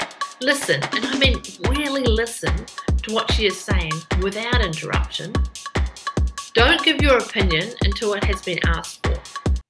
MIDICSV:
0, 0, Header, 1, 2, 480
1, 0, Start_track
1, 0, Tempo, 410959
1, 1447, Time_signature, 4, 2, 24, 8
1, 11228, End_track
2, 0, Start_track
2, 0, Title_t, "Drums"
2, 7, Note_on_c, 9, 39, 119
2, 7, Note_on_c, 9, 42, 67
2, 124, Note_off_c, 9, 39, 0
2, 124, Note_off_c, 9, 42, 0
2, 127, Note_on_c, 9, 42, 42
2, 244, Note_off_c, 9, 42, 0
2, 247, Note_on_c, 9, 46, 89
2, 247, Note_on_c, 9, 76, 78
2, 364, Note_off_c, 9, 46, 0
2, 364, Note_off_c, 9, 76, 0
2, 367, Note_on_c, 9, 42, 41
2, 484, Note_off_c, 9, 42, 0
2, 487, Note_on_c, 9, 42, 69
2, 604, Note_off_c, 9, 42, 0
2, 607, Note_on_c, 9, 42, 42
2, 607, Note_on_c, 9, 76, 40
2, 724, Note_off_c, 9, 42, 0
2, 724, Note_off_c, 9, 76, 0
2, 727, Note_on_c, 9, 39, 62
2, 727, Note_on_c, 9, 46, 102
2, 844, Note_off_c, 9, 39, 0
2, 844, Note_off_c, 9, 46, 0
2, 847, Note_on_c, 9, 42, 41
2, 964, Note_off_c, 9, 42, 0
2, 967, Note_on_c, 9, 39, 119
2, 967, Note_on_c, 9, 42, 68
2, 1084, Note_off_c, 9, 39, 0
2, 1084, Note_off_c, 9, 42, 0
2, 1087, Note_on_c, 9, 38, 51
2, 1087, Note_on_c, 9, 42, 42
2, 1087, Note_on_c, 9, 76, 75
2, 1204, Note_off_c, 9, 38, 0
2, 1204, Note_off_c, 9, 42, 0
2, 1204, Note_off_c, 9, 76, 0
2, 1207, Note_on_c, 9, 38, 78
2, 1207, Note_on_c, 9, 46, 86
2, 1324, Note_off_c, 9, 38, 0
2, 1324, Note_off_c, 9, 46, 0
2, 1327, Note_on_c, 9, 38, 82
2, 1327, Note_on_c, 9, 42, 43
2, 1444, Note_off_c, 9, 38, 0
2, 1444, Note_off_c, 9, 42, 0
2, 1447, Note_on_c, 9, 36, 118
2, 1447, Note_on_c, 9, 42, 70
2, 1563, Note_off_c, 9, 42, 0
2, 1564, Note_off_c, 9, 36, 0
2, 1567, Note_on_c, 9, 42, 42
2, 1567, Note_on_c, 9, 76, 38
2, 1684, Note_off_c, 9, 42, 0
2, 1684, Note_off_c, 9, 76, 0
2, 1687, Note_on_c, 9, 46, 106
2, 1803, Note_off_c, 9, 46, 0
2, 1807, Note_on_c, 9, 42, 40
2, 1924, Note_off_c, 9, 42, 0
2, 1927, Note_on_c, 9, 36, 116
2, 1927, Note_on_c, 9, 39, 123
2, 1927, Note_on_c, 9, 42, 67
2, 2044, Note_off_c, 9, 36, 0
2, 2044, Note_off_c, 9, 39, 0
2, 2044, Note_off_c, 9, 42, 0
2, 2047, Note_on_c, 9, 42, 40
2, 2047, Note_on_c, 9, 76, 75
2, 2164, Note_off_c, 9, 42, 0
2, 2164, Note_off_c, 9, 76, 0
2, 2167, Note_on_c, 9, 46, 96
2, 2284, Note_off_c, 9, 46, 0
2, 2287, Note_on_c, 9, 42, 40
2, 2404, Note_off_c, 9, 42, 0
2, 2407, Note_on_c, 9, 36, 123
2, 2407, Note_on_c, 9, 42, 69
2, 2407, Note_on_c, 9, 76, 37
2, 2524, Note_off_c, 9, 36, 0
2, 2524, Note_off_c, 9, 42, 0
2, 2524, Note_off_c, 9, 76, 0
2, 2527, Note_on_c, 9, 42, 42
2, 2644, Note_off_c, 9, 42, 0
2, 2647, Note_on_c, 9, 46, 102
2, 2764, Note_off_c, 9, 46, 0
2, 2767, Note_on_c, 9, 42, 41
2, 2884, Note_off_c, 9, 42, 0
2, 2887, Note_on_c, 9, 36, 119
2, 2887, Note_on_c, 9, 39, 123
2, 2887, Note_on_c, 9, 42, 70
2, 2887, Note_on_c, 9, 76, 77
2, 3004, Note_off_c, 9, 36, 0
2, 3004, Note_off_c, 9, 39, 0
2, 3004, Note_off_c, 9, 42, 0
2, 3004, Note_off_c, 9, 76, 0
2, 3007, Note_on_c, 9, 42, 40
2, 3124, Note_off_c, 9, 42, 0
2, 3127, Note_on_c, 9, 46, 93
2, 3244, Note_off_c, 9, 46, 0
2, 3247, Note_on_c, 9, 42, 43
2, 3247, Note_on_c, 9, 76, 39
2, 3363, Note_off_c, 9, 42, 0
2, 3363, Note_off_c, 9, 76, 0
2, 3367, Note_on_c, 9, 36, 127
2, 3367, Note_on_c, 9, 42, 67
2, 3484, Note_off_c, 9, 36, 0
2, 3484, Note_off_c, 9, 42, 0
2, 3487, Note_on_c, 9, 42, 42
2, 3604, Note_off_c, 9, 42, 0
2, 3607, Note_on_c, 9, 46, 108
2, 3724, Note_off_c, 9, 46, 0
2, 3727, Note_on_c, 9, 42, 41
2, 3727, Note_on_c, 9, 76, 76
2, 3844, Note_off_c, 9, 42, 0
2, 3844, Note_off_c, 9, 76, 0
2, 3847, Note_on_c, 9, 36, 121
2, 3847, Note_on_c, 9, 39, 123
2, 3847, Note_on_c, 9, 42, 64
2, 3964, Note_off_c, 9, 36, 0
2, 3964, Note_off_c, 9, 39, 0
2, 3964, Note_off_c, 9, 42, 0
2, 3967, Note_on_c, 9, 42, 40
2, 4084, Note_off_c, 9, 42, 0
2, 4087, Note_on_c, 9, 46, 98
2, 4087, Note_on_c, 9, 76, 38
2, 4204, Note_off_c, 9, 46, 0
2, 4204, Note_off_c, 9, 76, 0
2, 4207, Note_on_c, 9, 42, 39
2, 4324, Note_off_c, 9, 42, 0
2, 4327, Note_on_c, 9, 36, 120
2, 4327, Note_on_c, 9, 42, 66
2, 4444, Note_off_c, 9, 36, 0
2, 4444, Note_off_c, 9, 42, 0
2, 4447, Note_on_c, 9, 42, 41
2, 4564, Note_off_c, 9, 42, 0
2, 4567, Note_on_c, 9, 46, 109
2, 4567, Note_on_c, 9, 76, 75
2, 4684, Note_off_c, 9, 46, 0
2, 4684, Note_off_c, 9, 76, 0
2, 4687, Note_on_c, 9, 42, 40
2, 4804, Note_off_c, 9, 42, 0
2, 4807, Note_on_c, 9, 36, 127
2, 4807, Note_on_c, 9, 39, 126
2, 4807, Note_on_c, 9, 42, 66
2, 4924, Note_off_c, 9, 36, 0
2, 4924, Note_off_c, 9, 39, 0
2, 4924, Note_off_c, 9, 42, 0
2, 4927, Note_on_c, 9, 42, 39
2, 4927, Note_on_c, 9, 76, 37
2, 5044, Note_off_c, 9, 42, 0
2, 5044, Note_off_c, 9, 76, 0
2, 5047, Note_on_c, 9, 46, 96
2, 5164, Note_off_c, 9, 46, 0
2, 5168, Note_on_c, 9, 42, 42
2, 5284, Note_off_c, 9, 42, 0
2, 5287, Note_on_c, 9, 36, 125
2, 5288, Note_on_c, 9, 42, 64
2, 5404, Note_off_c, 9, 36, 0
2, 5404, Note_off_c, 9, 42, 0
2, 5407, Note_on_c, 9, 42, 39
2, 5407, Note_on_c, 9, 76, 78
2, 5524, Note_off_c, 9, 42, 0
2, 5524, Note_off_c, 9, 76, 0
2, 5527, Note_on_c, 9, 46, 109
2, 5644, Note_off_c, 9, 46, 0
2, 5647, Note_on_c, 9, 42, 38
2, 5764, Note_off_c, 9, 42, 0
2, 5767, Note_on_c, 9, 36, 123
2, 5767, Note_on_c, 9, 39, 119
2, 5767, Note_on_c, 9, 42, 64
2, 5767, Note_on_c, 9, 76, 38
2, 5884, Note_off_c, 9, 36, 0
2, 5884, Note_off_c, 9, 39, 0
2, 5884, Note_off_c, 9, 42, 0
2, 5884, Note_off_c, 9, 76, 0
2, 5887, Note_on_c, 9, 42, 39
2, 6004, Note_off_c, 9, 42, 0
2, 6007, Note_on_c, 9, 46, 96
2, 6124, Note_off_c, 9, 46, 0
2, 6127, Note_on_c, 9, 42, 38
2, 6244, Note_off_c, 9, 42, 0
2, 6247, Note_on_c, 9, 36, 125
2, 6247, Note_on_c, 9, 42, 66
2, 6247, Note_on_c, 9, 76, 80
2, 6364, Note_off_c, 9, 36, 0
2, 6364, Note_off_c, 9, 42, 0
2, 6364, Note_off_c, 9, 76, 0
2, 6367, Note_on_c, 9, 42, 39
2, 6484, Note_off_c, 9, 42, 0
2, 6487, Note_on_c, 9, 46, 114
2, 6604, Note_off_c, 9, 46, 0
2, 6607, Note_on_c, 9, 42, 39
2, 6607, Note_on_c, 9, 76, 39
2, 6724, Note_off_c, 9, 42, 0
2, 6724, Note_off_c, 9, 76, 0
2, 6727, Note_on_c, 9, 36, 124
2, 6727, Note_on_c, 9, 39, 121
2, 6727, Note_on_c, 9, 42, 64
2, 6844, Note_off_c, 9, 36, 0
2, 6844, Note_off_c, 9, 39, 0
2, 6844, Note_off_c, 9, 42, 0
2, 6847, Note_on_c, 9, 42, 38
2, 6964, Note_off_c, 9, 42, 0
2, 6967, Note_on_c, 9, 46, 96
2, 7084, Note_off_c, 9, 46, 0
2, 7087, Note_on_c, 9, 42, 39
2, 7087, Note_on_c, 9, 76, 80
2, 7204, Note_off_c, 9, 42, 0
2, 7204, Note_off_c, 9, 76, 0
2, 7207, Note_on_c, 9, 36, 127
2, 7207, Note_on_c, 9, 42, 65
2, 7324, Note_off_c, 9, 36, 0
2, 7324, Note_off_c, 9, 42, 0
2, 7327, Note_on_c, 9, 42, 38
2, 7444, Note_off_c, 9, 42, 0
2, 7448, Note_on_c, 9, 46, 114
2, 7448, Note_on_c, 9, 76, 40
2, 7564, Note_off_c, 9, 46, 0
2, 7564, Note_off_c, 9, 76, 0
2, 7567, Note_on_c, 9, 42, 37
2, 7684, Note_off_c, 9, 42, 0
2, 7687, Note_on_c, 9, 36, 121
2, 7688, Note_on_c, 9, 39, 115
2, 7688, Note_on_c, 9, 42, 61
2, 7804, Note_off_c, 9, 36, 0
2, 7804, Note_off_c, 9, 39, 0
2, 7804, Note_off_c, 9, 42, 0
2, 7808, Note_on_c, 9, 42, 38
2, 7925, Note_off_c, 9, 42, 0
2, 7928, Note_on_c, 9, 46, 95
2, 7928, Note_on_c, 9, 76, 79
2, 8044, Note_off_c, 9, 46, 0
2, 8044, Note_off_c, 9, 76, 0
2, 8048, Note_on_c, 9, 42, 37
2, 8165, Note_off_c, 9, 42, 0
2, 8167, Note_on_c, 9, 36, 127
2, 8168, Note_on_c, 9, 42, 64
2, 8284, Note_off_c, 9, 36, 0
2, 8284, Note_off_c, 9, 42, 0
2, 8288, Note_on_c, 9, 42, 38
2, 8288, Note_on_c, 9, 76, 41
2, 8404, Note_off_c, 9, 42, 0
2, 8404, Note_off_c, 9, 76, 0
2, 8407, Note_on_c, 9, 46, 112
2, 8524, Note_off_c, 9, 46, 0
2, 8528, Note_on_c, 9, 42, 38
2, 8644, Note_off_c, 9, 42, 0
2, 8647, Note_on_c, 9, 36, 124
2, 8647, Note_on_c, 9, 39, 115
2, 8647, Note_on_c, 9, 42, 63
2, 8764, Note_off_c, 9, 36, 0
2, 8764, Note_off_c, 9, 39, 0
2, 8764, Note_off_c, 9, 42, 0
2, 8767, Note_on_c, 9, 42, 37
2, 8767, Note_on_c, 9, 76, 81
2, 8884, Note_off_c, 9, 42, 0
2, 8884, Note_off_c, 9, 76, 0
2, 8887, Note_on_c, 9, 46, 93
2, 9004, Note_off_c, 9, 46, 0
2, 9007, Note_on_c, 9, 42, 39
2, 9124, Note_off_c, 9, 42, 0
2, 9127, Note_on_c, 9, 36, 119
2, 9127, Note_on_c, 9, 42, 64
2, 9244, Note_off_c, 9, 36, 0
2, 9244, Note_off_c, 9, 42, 0
2, 9248, Note_on_c, 9, 42, 38
2, 9248, Note_on_c, 9, 76, 42
2, 9364, Note_off_c, 9, 42, 0
2, 9364, Note_off_c, 9, 76, 0
2, 9367, Note_on_c, 9, 46, 110
2, 9484, Note_off_c, 9, 46, 0
2, 9487, Note_on_c, 9, 42, 38
2, 9604, Note_off_c, 9, 42, 0
2, 9607, Note_on_c, 9, 36, 119
2, 9607, Note_on_c, 9, 39, 113
2, 9607, Note_on_c, 9, 42, 62
2, 9724, Note_off_c, 9, 36, 0
2, 9724, Note_off_c, 9, 39, 0
2, 9724, Note_off_c, 9, 42, 0
2, 9727, Note_on_c, 9, 42, 38
2, 9727, Note_on_c, 9, 76, 81
2, 9844, Note_off_c, 9, 42, 0
2, 9844, Note_off_c, 9, 76, 0
2, 9847, Note_on_c, 9, 46, 93
2, 9964, Note_off_c, 9, 46, 0
2, 9967, Note_on_c, 9, 42, 36
2, 10084, Note_off_c, 9, 42, 0
2, 10087, Note_on_c, 9, 36, 120
2, 10087, Note_on_c, 9, 42, 65
2, 10087, Note_on_c, 9, 76, 43
2, 10204, Note_off_c, 9, 36, 0
2, 10204, Note_off_c, 9, 42, 0
2, 10204, Note_off_c, 9, 76, 0
2, 10207, Note_on_c, 9, 42, 40
2, 10324, Note_off_c, 9, 42, 0
2, 10327, Note_on_c, 9, 46, 108
2, 10444, Note_off_c, 9, 46, 0
2, 10447, Note_on_c, 9, 42, 37
2, 10564, Note_off_c, 9, 42, 0
2, 10567, Note_on_c, 9, 36, 122
2, 10567, Note_on_c, 9, 39, 114
2, 10567, Note_on_c, 9, 42, 62
2, 10567, Note_on_c, 9, 76, 84
2, 10684, Note_off_c, 9, 36, 0
2, 10684, Note_off_c, 9, 39, 0
2, 10684, Note_off_c, 9, 42, 0
2, 10684, Note_off_c, 9, 76, 0
2, 10687, Note_on_c, 9, 42, 37
2, 10804, Note_off_c, 9, 42, 0
2, 10807, Note_on_c, 9, 46, 91
2, 10924, Note_off_c, 9, 46, 0
2, 10927, Note_on_c, 9, 42, 40
2, 10927, Note_on_c, 9, 76, 43
2, 11044, Note_off_c, 9, 42, 0
2, 11044, Note_off_c, 9, 76, 0
2, 11047, Note_on_c, 9, 36, 116
2, 11047, Note_on_c, 9, 42, 65
2, 11164, Note_off_c, 9, 36, 0
2, 11164, Note_off_c, 9, 42, 0
2, 11167, Note_on_c, 9, 42, 40
2, 11228, Note_off_c, 9, 42, 0
2, 11228, End_track
0, 0, End_of_file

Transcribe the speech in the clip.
Listen, and I mean really listen to what she is saying without interruption. Don't give your opinion until it has been asked for.